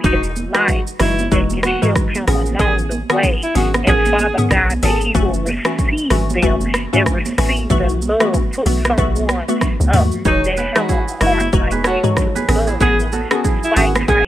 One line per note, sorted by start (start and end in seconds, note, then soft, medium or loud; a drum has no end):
0.00 0.29 E3 medium
0.00 0.29 G#3 medium
0.00 0.29 D#4 medium
0.00 1.30 E4 medium
0.00 0.74 F#4 medium
0.00 1.09 G#4 medium
0.00 0.18 B4 medium
0.04 0.48 E1 loud
0.04 0.20 D#4 loud
0.04 0.29 F#4 loud
0.04 kick loud
0.04 low conga medium
0.04 shaker medium
0.23 shaker medium
0.36 high conga medium
0.36 shaker medium
0.54 0.76 E3 medium
0.54 0.76 G#3 medium
0.54 0.76 D#4 medium
0.54 0.77 F#4 medium
0.54 0.82 F#4 medium
0.54 cross-stick loud
0.54 shaker soft
0.68 kick medium
0.68 low conga medium
0.68 shaker medium
0.87 shaker medium
1.00 1.28 F#1 medium
1.00 1.24 E3 medium
1.00 1.24 G#3 medium
1.00 1.25 D#4 medium
1.00 1.28 E4 medium
1.00 1.25 F#4 medium
1.00 cross-stick medium
1.00 open hi-hat medium
1.00 low conga medium
1.00 shaker medium
1.19 high conga medium
1.19 shaker medium
1.31 1.76 E1 loud
1.31 1.78 E3 medium
1.31 1.78 G#3 medium
1.31 1.78 D#4 medium
1.31 1.78 F#4 loud
1.31 kick loud
1.31 shaker medium
1.50 high conga medium
1.50 shaker medium
1.63 1.80 F#4 medium
1.63 cross-stick loud
1.63 high conga medium
1.63 shaker medium
1.82 2.24 E3 medium
1.82 2.24 G#3 medium
1.82 2.24 D#4 medium
1.82 2.24 F#4 medium
1.82 mid tom medium
1.82 shaker medium
1.95 kick loud
1.95 cross-stick medium
1.95 low conga medium
1.95 shaker medium
2.15 high conga medium
2.15 shaker medium
2.27 2.56 A1 loud
2.27 2.57 D#3 medium
2.27 2.57 B3 medium
2.27 2.57 C#4 medium
2.27 2.57 G#4 medium
2.27 cross-stick medium
2.27 open hi-hat medium
2.46 high conga medium
2.46 shaker soft
2.59 3.04 A1 loud
2.59 2.84 D#3 loud
2.59 2.84 B3 medium
2.59 2.84 C#4 medium
2.59 2.84 G#4 loud
2.59 2.76 G#4 loud
2.59 kick loud
2.59 low conga medium
2.59 shaker medium
2.78 shaker soft
2.91 high conga medium
2.91 shaker medium
3.10 3.32 D#3 medium
3.10 3.32 B3 medium
3.10 3.32 C#4 medium
3.10 3.22 F#4 medium
3.10 3.32 G#4 medium
3.10 cross-stick loud
3.10 shaker soft
3.23 kick loud
3.23 low conga medium
3.23 shaker medium
3.43 3.54 E4 medium
3.43 shaker medium
3.55 3.83 G#1 medium
3.55 3.80 D#3 medium
3.55 3.80 B3 medium
3.55 3.80 C#4 medium
3.55 3.72 F#4 medium
3.55 3.80 G#4 medium
3.55 open hi-hat medium
3.55 low conga medium
3.55 shaker medium
3.74 cross-stick loud
3.74 high conga medium
3.74 shaker medium
3.87 4.31 A1 loud
3.87 4.33 D#3 medium
3.87 4.33 B3 medium
3.87 4.33 C#4 medium
3.87 4.33 G#4 loud
3.87 4.35 G#4 loud
3.87 kick loud
3.87 shaker medium
4.05 high conga medium
4.05 shaker medium
4.19 high conga medium
4.19 shaker medium
4.37 4.59 D#3 medium
4.37 4.59 B3 medium
4.37 4.60 C#4 medium
4.37 4.60 G#4 medium
4.37 mid tom medium
4.37 shaker medium
4.50 4.79 B1 medium
4.50 kick loud
4.50 cross-stick loud
4.50 low conga medium
4.50 shaker medium
4.70 high conga medium
4.70 shaker medium
4.83 5.11 G#1 medium
4.83 5.07 D#3 medium
4.83 5.08 B3 medium
4.83 5.08 C#4 medium
4.83 5.08 G#4 medium
4.83 4.99 A4 medium
4.83 open hi-hat medium
5.01 high conga medium
5.01 shaker soft
5.14 5.59 F#1 loud
5.14 5.39 E3 loud
5.14 5.39 A3 medium
5.14 5.39 C#4 medium
5.14 5.40 F#4 loud
5.14 kick loud
5.14 low conga medium
5.14 shaker medium
5.34 shaker medium
5.46 high conga medium
5.46 shaker medium
5.65 5.87 E3 medium
5.65 5.87 A3 medium
5.65 5.87 C#4 medium
5.65 5.87 F#4 medium
5.65 cross-stick loud
5.65 shaker soft
5.79 kick medium
5.79 low conga medium
5.79 shaker medium
5.98 shaker medium
6.10 6.38 G#1 medium
6.10 6.35 E3 medium
6.10 6.35 A3 medium
6.10 6.35 C#4 medium
6.10 6.35 F#4 medium
6.10 cross-stick medium
6.10 open hi-hat medium
6.10 low conga medium
6.10 shaker medium
6.30 high conga medium
6.30 shaker medium
6.42 6.87 F#1 loud
6.42 6.88 E3 medium
6.42 6.89 A3 medium
6.42 6.89 C#4 medium
6.42 6.89 F#4 loud
6.42 kick loud
6.42 shaker medium
6.61 high conga medium
6.61 shaker medium
6.74 cross-stick loud
6.74 high conga medium
6.74 shaker medium
6.93 7.35 E3 medium
6.93 7.35 A3 medium
6.93 7.35 C#4 medium
6.93 7.35 F#4 medium
6.93 mid tom medium
6.93 shaker medium
7.06 kick medium
7.06 cross-stick medium
7.06 low conga medium
7.06 shaker medium
7.25 high conga medium
7.25 shaker medium
7.38 7.66 A1 loud
7.38 7.68 E3 medium
7.38 7.68 A3 medium
7.38 7.68 C#4 medium
7.38 7.68 F#4 medium
7.38 cross-stick medium
7.38 open hi-hat medium
7.57 high conga medium
7.57 shaker soft
7.70 8.14 B1 loud
7.70 7.95 E3 loud
7.70 7.95 A3 medium
7.70 7.95 B3 medium
7.70 7.95 F#4 loud
7.70 kick loud
7.70 low conga medium
7.70 shaker medium
7.89 shaker medium
8.02 high conga medium
8.02 shaker medium
8.20 8.42 E3 medium
8.20 8.42 A3 medium
8.20 8.42 B3 medium
8.20 8.43 F#4 medium
8.20 cross-stick loud
8.20 shaker medium
8.34 kick loud
8.34 low conga medium
8.34 shaker medium
8.53 shaker medium
8.66 8.94 B1 medium
8.66 8.91 E3 medium
8.66 8.91 A3 medium
8.66 8.91 B3 medium
8.66 8.91 F#4 medium
8.66 open hi-hat medium
8.66 low conga medium
8.66 shaker medium
8.85 cross-stick loud
8.85 high conga medium
8.85 shaker medium
8.98 9.42 B1 loud
8.98 9.44 E3 medium
8.98 9.44 A3 medium
8.98 9.44 B3 medium
8.98 9.44 F#4 loud
8.98 kick loud
8.98 shaker medium
9.16 high conga medium
9.16 shaker medium
9.29 cross-stick loud
9.29 high conga medium
9.29 shaker medium
9.48 9.70 E3 medium
9.48 9.70 A3 medium
9.48 9.70 B3 medium
9.48 9.70 F#4 medium
9.48 shaker medium
9.61 kick medium
9.61 cross-stick medium
9.61 low conga medium
9.61 shaker medium
9.80 9.92 C#2 medium
9.80 high conga medium
9.80 shaker medium
9.93 10.10 D#2 loud
9.93 10.18 E3 medium
9.93 10.18 A3 medium
9.93 10.18 B3 medium
9.93 10.18 F#4 medium
9.93 mid tom medium
9.93 open hi-hat medium
9.93 shaker medium
10.12 high conga medium
10.12 shaker soft
10.25 10.70 E1 loud
10.25 10.50 E3 loud
10.25 10.50 G#3 medium
10.25 10.50 D#4 medium
10.25 10.42 D#4 loud
10.25 10.50 F#4 loud
10.25 10.58 G#4 medium
10.25 11.40 C#5 loud
10.25 kick loud
10.25 low conga medium
10.25 shaker medium
10.44 shaker medium
10.57 10.76 G#4 medium
10.57 10.75 B4 medium
10.57 high conga medium
10.57 shaker medium
10.76 10.98 E3 medium
10.76 10.98 G#3 medium
10.76 10.98 D#4 medium
10.76 10.98 F#4 medium
10.76 11.04 F#4 medium
10.76 10.89 G#4 medium
10.76 11.71 B4 medium
10.76 cross-stick loud
10.76 shaker soft
10.89 12.47 E4 medium
10.89 11.72 G#4 medium
10.89 kick medium
10.89 low conga medium
10.89 shaker medium
11.08 shaker medium
11.21 11.49 F#1 medium
11.21 11.46 E3 medium
11.21 11.46 G#3 medium
11.21 11.46 D#4 medium
11.21 11.49 E4 medium
11.21 11.46 F#4 medium
11.21 cross-stick medium
11.21 open hi-hat medium
11.21 low conga medium
11.21 shaker medium
11.40 high conga medium
11.40 shaker medium
11.53 11.97 E1 loud
11.53 11.99 E3 medium
11.53 11.99 G#3 medium
11.53 11.99 D#4 medium
11.53 11.99 F#4 loud
11.53 kick loud
11.53 shaker medium
11.71 11.92 G#4 medium
11.71 12.35 B4 medium
11.71 high conga medium
11.71 shaker medium
11.84 12.01 F#4 medium
11.84 12.42 A4 medium
11.84 13.00 C#5 medium
11.84 cross-stick loud
11.84 high conga medium
11.84 shaker medium
12.03 12.46 E3 medium
12.03 12.46 G#3 medium
12.03 12.46 D#4 medium
12.03 12.46 F#4 medium
12.03 mid tom loud
12.03 shaker medium
12.16 kick medium
12.16 cross-stick medium
12.16 low conga medium
12.16 shaker medium
12.35 12.67 G#4 medium
12.35 12.80 B4 medium
12.35 high conga medium
12.35 shaker medium
12.49 12.77 A1 loud
12.49 12.78 D#3 medium
12.49 12.79 B3 medium
12.49 12.79 C#4 medium
12.49 12.79 G#4 medium
12.49 cross-stick medium
12.49 open hi-hat medium
12.67 13.45 E4 medium
12.67 12.81 G#4 medium
12.67 high conga medium
12.67 shaker soft
12.80 13.25 A1 loud
12.80 13.05 D#3 loud
12.80 13.05 B3 medium
12.80 13.05 C#4 medium
12.80 13.06 G#4 loud
12.80 13.19 G#4 medium
12.80 12.97 G#4 loud
12.80 14.04 B4 medium
12.80 kick loud
12.80 low conga medium
12.80 shaker medium
13.00 shaker medium
13.12 13.31 F#4 medium
13.12 13.31 A4 medium
13.12 high conga medium
13.12 shaker medium
13.31 13.53 D#3 medium
13.31 13.53 B3 medium
13.31 13.53 C#4 medium
13.31 14.25 F#4 medium
13.31 13.43 F#4 medium
13.31 13.53 G#4 medium
13.31 13.50 A4 medium
13.31 cross-stick loud
13.31 shaker soft
13.44 14.25 E4 medium
13.44 14.25 G#4 medium
13.44 kick loud
13.44 low conga medium
13.44 shaker medium
13.63 13.75 E4 medium
13.63 shaker medium
13.76 14.04 G#1 medium
13.76 14.01 D#3 medium
13.76 14.01 B3 medium
13.76 14.01 C#4 medium
13.76 13.93 F#4 medium
13.76 14.01 G#4 medium
13.76 open hi-hat medium
13.76 low conga medium
13.76 shaker medium
13.95 cross-stick loud
13.95 high conga medium
13.95 shaker medium
14.08 14.25 A1 loud
14.08 14.25 D#3 loud
14.08 14.25 B3 medium
14.08 14.25 C#4 medium
14.08 14.25 G#4 loud
14.08 kick loud
14.08 shaker medium